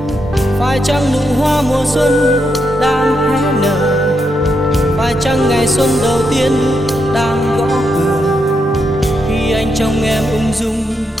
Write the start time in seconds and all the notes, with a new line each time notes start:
Already playing: G2 D3 D4
0.33 G4
1.92 B4
2.38 A4
3.43 G4
3.79 B4
4.27 A4
5.38 G4
5.54 F#4
5.65 F#4 G4
5.80 G4
5.92 A4
6.43 G4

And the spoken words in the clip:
Phải chăng nụ hoa mùa xuân đang hé nở? Phải chăng ngày xuân đầu tiên đang gõ cửa? Khi anh trông em ung dung